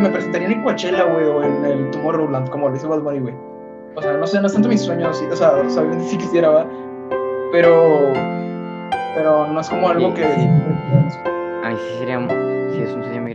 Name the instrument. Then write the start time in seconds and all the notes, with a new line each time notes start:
grand piano
Already playing: D3 A3 F4 A4 E5
0.92 F4 D5
1.43 D3 A3 C4 F4 A4
4.01 G4 D5
4.53 C3 G3 D4
5.04 G4 C5
5.56 B3 G4
7.11 G4 C5
7.63 G4 E5
8.15 F3 A3 C4 A4 F5
8.92 B4 G5
9.70 F3 A3 C4 A4 F5
10.22 A4 F5
11.25 F4 C5
12.29 C3 G3 D4 G4 E5